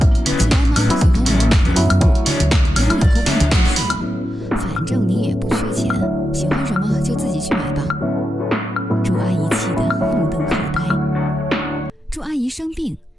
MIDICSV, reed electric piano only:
0, 0, Header, 1, 2, 480
1, 0, Start_track
1, 0, Key_signature, 3, "major"
1, 0, Tempo, 500000
1, 14, Time_signature, 4, 2, 24, 8
1, 11423, End_track
2, 0, Start_track
2, 0, Title_t, "Reed electric piano"
2, 0, Program_c, 0, 4
2, 3, Note_on_c, 0, 54, 76
2, 9, Note_on_c, 0, 59, 67
2, 14, Note_on_c, 0, 61, 66
2, 20, Note_on_c, 0, 64, 81
2, 831, Note_off_c, 0, 54, 0
2, 834, Note_off_c, 0, 59, 0
2, 836, Note_off_c, 0, 61, 0
2, 839, Note_off_c, 0, 64, 0
2, 857, Note_on_c, 0, 54, 97
2, 861, Note_on_c, 0, 59, 88
2, 867, Note_on_c, 0, 61, 87
2, 872, Note_on_c, 0, 64, 109
2, 1663, Note_off_c, 0, 54, 0
2, 1666, Note_off_c, 0, 59, 0
2, 1668, Note_off_c, 0, 61, 0
2, 1671, Note_off_c, 0, 64, 0
2, 1688, Note_on_c, 0, 54, 84
2, 1692, Note_on_c, 0, 59, 77
2, 1694, Note_on_c, 0, 61, 74
2, 1696, Note_on_c, 0, 64, 90
2, 1906, Note_off_c, 0, 54, 0
2, 1908, Note_off_c, 0, 59, 0
2, 1909, Note_off_c, 0, 61, 0
2, 1910, Note_off_c, 0, 64, 0
2, 1927, Note_on_c, 0, 54, 86
2, 1931, Note_on_c, 0, 57, 78
2, 1938, Note_on_c, 0, 73, 78
2, 1943, Note_on_c, 0, 64, 95
2, 2752, Note_off_c, 0, 54, 0
2, 2755, Note_off_c, 0, 57, 0
2, 2758, Note_off_c, 0, 73, 0
2, 2761, Note_off_c, 0, 64, 0
2, 2781, Note_on_c, 0, 54, 76
2, 2785, Note_on_c, 0, 57, 75
2, 2796, Note_on_c, 0, 64, 89
2, 3826, Note_off_c, 0, 54, 0
2, 3828, Note_off_c, 0, 57, 0
2, 3833, Note_off_c, 0, 64, 0
2, 3847, Note_on_c, 0, 45, 65
2, 3849, Note_on_c, 0, 54, 61
2, 3854, Note_on_c, 0, 59, 59
2, 3857, Note_on_c, 0, 61, 59
2, 3862, Note_on_c, 0, 64, 71
2, 4673, Note_off_c, 0, 45, 0
2, 4674, Note_off_c, 0, 54, 0
2, 4676, Note_off_c, 0, 59, 0
2, 4677, Note_off_c, 0, 61, 0
2, 4680, Note_off_c, 0, 64, 0
2, 4703, Note_on_c, 0, 45, 84
2, 4706, Note_on_c, 0, 54, 79
2, 4710, Note_on_c, 0, 59, 80
2, 4713, Note_on_c, 0, 61, 79
2, 4718, Note_on_c, 0, 64, 96
2, 5507, Note_off_c, 0, 45, 0
2, 5508, Note_off_c, 0, 54, 0
2, 5510, Note_off_c, 0, 59, 0
2, 5512, Note_off_c, 0, 61, 0
2, 5514, Note_off_c, 0, 64, 0
2, 5534, Note_on_c, 0, 45, 75
2, 5534, Note_on_c, 0, 54, 68
2, 5537, Note_on_c, 0, 59, 67
2, 5540, Note_on_c, 0, 61, 68
2, 5540, Note_on_c, 0, 64, 77
2, 5749, Note_off_c, 0, 45, 0
2, 5749, Note_off_c, 0, 54, 0
2, 5750, Note_off_c, 0, 59, 0
2, 5752, Note_off_c, 0, 61, 0
2, 5752, Note_off_c, 0, 64, 0
2, 5767, Note_on_c, 0, 38, 76
2, 5770, Note_on_c, 0, 54, 73
2, 5775, Note_on_c, 0, 57, 68
2, 5780, Note_on_c, 0, 73, 69
2, 5781, Note_on_c, 0, 64, 86
2, 6593, Note_off_c, 0, 38, 0
2, 6594, Note_off_c, 0, 54, 0
2, 6597, Note_off_c, 0, 57, 0
2, 6599, Note_off_c, 0, 73, 0
2, 6600, Note_off_c, 0, 64, 0
2, 6621, Note_on_c, 0, 38, 71
2, 6622, Note_on_c, 0, 54, 64
2, 6628, Note_on_c, 0, 57, 63
2, 6631, Note_on_c, 0, 73, 65
2, 6634, Note_on_c, 0, 64, 77
2, 7665, Note_off_c, 0, 38, 0
2, 7666, Note_off_c, 0, 54, 0
2, 7669, Note_off_c, 0, 57, 0
2, 7670, Note_off_c, 0, 73, 0
2, 7672, Note_off_c, 0, 64, 0
2, 7689, Note_on_c, 0, 45, 66
2, 7691, Note_on_c, 0, 54, 65
2, 7694, Note_on_c, 0, 59, 62
2, 7698, Note_on_c, 0, 61, 63
2, 7703, Note_on_c, 0, 64, 76
2, 8513, Note_off_c, 0, 45, 0
2, 8515, Note_off_c, 0, 54, 0
2, 8516, Note_off_c, 0, 59, 0
2, 8518, Note_off_c, 0, 61, 0
2, 8521, Note_off_c, 0, 64, 0
2, 8541, Note_on_c, 0, 45, 90
2, 8543, Note_on_c, 0, 54, 82
2, 8545, Note_on_c, 0, 59, 81
2, 8550, Note_on_c, 0, 61, 82
2, 8554, Note_on_c, 0, 64, 97
2, 9345, Note_off_c, 0, 45, 0
2, 9347, Note_off_c, 0, 54, 0
2, 9348, Note_off_c, 0, 59, 0
2, 9350, Note_off_c, 0, 61, 0
2, 9352, Note_off_c, 0, 64, 0
2, 9370, Note_on_c, 0, 45, 73
2, 9372, Note_on_c, 0, 54, 72
2, 9372, Note_on_c, 0, 59, 69
2, 9375, Note_on_c, 0, 61, 70
2, 9376, Note_on_c, 0, 64, 81
2, 9587, Note_off_c, 0, 45, 0
2, 9588, Note_off_c, 0, 54, 0
2, 9588, Note_off_c, 0, 59, 0
2, 9589, Note_off_c, 0, 61, 0
2, 9590, Note_off_c, 0, 64, 0
2, 9602, Note_on_c, 0, 38, 81
2, 9608, Note_on_c, 0, 54, 75
2, 9613, Note_on_c, 0, 57, 74
2, 9615, Note_on_c, 0, 73, 75
2, 9620, Note_on_c, 0, 64, 88
2, 10430, Note_off_c, 0, 38, 0
2, 10433, Note_off_c, 0, 54, 0
2, 10435, Note_off_c, 0, 57, 0
2, 10437, Note_off_c, 0, 73, 0
2, 10439, Note_off_c, 0, 64, 0
2, 10455, Note_on_c, 0, 38, 73
2, 10459, Note_on_c, 0, 54, 68
2, 10464, Note_on_c, 0, 57, 67
2, 10468, Note_on_c, 0, 73, 67
2, 10472, Note_on_c, 0, 64, 81
2, 11423, Note_off_c, 0, 38, 0
2, 11423, Note_off_c, 0, 54, 0
2, 11423, Note_off_c, 0, 57, 0
2, 11423, Note_off_c, 0, 64, 0
2, 11423, Note_off_c, 0, 73, 0
2, 11423, End_track
0, 0, End_of_file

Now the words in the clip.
：“既然妈不喜欢我买的礼物，那我以后不买就是了。反正您也不缺钱，喜欢什么就自己去买吧。”朱阿姨气得目瞪口呆。朱阿姨生病，